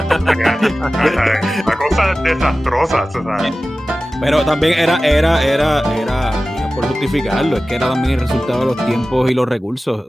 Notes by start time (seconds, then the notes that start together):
Already playing: E2 G2 E3 G3 C4 E4
0.09 B4
0.19 F2 A4
0.34 C5
0.44 F3 A3 C4 F4 C5 D5 A5
0.59 B4
0.68 C2 C3 C5
0.83 F4
0.93 F3 A3 C4 F4 A4 C5 A5
1.06 C4 F4 C5
1.17 G2 B4
1.27 D5
1.35 G5
1.41 G3 B3 D4 G4 D5 G5 B5
1.56 A5
1.67 E2 D3 B5
1.80 A5
1.91 D2 G3 B3 D4 G4 D5 G5
2.04 D4 G4 F5
2.15 C2 C3 E5
2.29 C5
2.40 C2 E3 G3 C4 E4 C5 G5
2.53 C4 E4
2.64 D2 A2
2.89 E2 G2 G3 C4 E4 C5 G5
3.14 F1 F2
3.38 F3 A3 C4 F4 C5 A5
3.52 C4 F4 B4
3.63 C2 A2 A4
3.78 C5
3.87 B2 A3 C4 F4 C5 F5 A5
4.01 A5
4.12 C2 C3 G5
4.37 E3 G3 C4 E4 C5 G5
4.51 F5
4.61 G2 B2 E5
4.75 G4
4.86 C3 G3 C4 E4 C5 G5
4.99 E5
5.11 D2 D3 F5
5.34 D3 A3 D4 F4 D5 A5
5.48 D4 F4 E5
5.60 A1 A2 D5
5.83 D3 A3 D4 F4 D5 A5
5.97 A#5
6.08 G1 G2 B5
6.22 G5
6.32 G3 B3 D4 G4 D5 G5 A5
6.46 D4 G4 F5
6.57 D2 D3 G5
6.71 A5
6.82 G3 B3 D4 G4 D5 G5 B5
6.95 C6
7.06 G1 G3 B5
7.19 A5
7.30 G3 B3 D4 E4 B4 G5
7.43 F5
7.55 D2 F3 E5
7.70 F5
7.79 E3 G3 B3 D4 E4 B4 E5 G5
7.95 G5
8.05 D2 D3 F5
8.19 E5
8.29 D3 A3 D4 F4 D5 A5
8.42 D4 F4 C5
8.53 A1 A2 D5
8.61 C5
8.69 D5
8.77 D3 A3 D4 F4 D5 E5 A5
8.91 B4
9.02 G1 G2